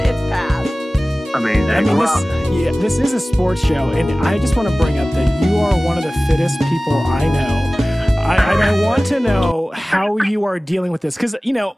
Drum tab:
CC |----------------|----------------|x---------------|----------------|
HH |xxxx-xxxxxxx-xxx|xxxx-xxxxxxx-xxx|-xxx-xxxxxxx-xxx|xxxx-xxxxxxx-xxx|
SD |----o-------o---|----o------oo--o|----o-------o--o|----o------oo--o|
BD |o--o--o---o-----|------o-o-----o-|o--o--o---o-----|------o-o-------|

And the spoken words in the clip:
It's past. Amazing. I mean, Well, this yeah, this is a sports show, and I just want to bring up that you are one of the fittest people I know, I, and I want to know how you are dealing with this because you know,